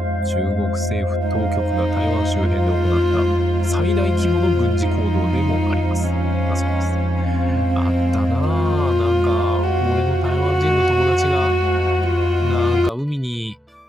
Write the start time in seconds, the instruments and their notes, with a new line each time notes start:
Already playing: synth drone F2, ambient pad G#3 C5 F5
1.23 horsehead fiddle D#4
2.42 horsehead fiddle F4
3.63 horsehead fiddle F4
4.82 horsehead fiddle D#4
6.04 horsehead fiddle C#4
7.17 horsehead fiddle C#4
7.24 horsehead fiddle C4
8.44 horsehead fiddle F4
9.63 ambient pad G#3, horsehead fiddle F#4
10.24 horsehead fiddle F#4
11.76 ambient pad D#5
12.03 horsehead fiddle F4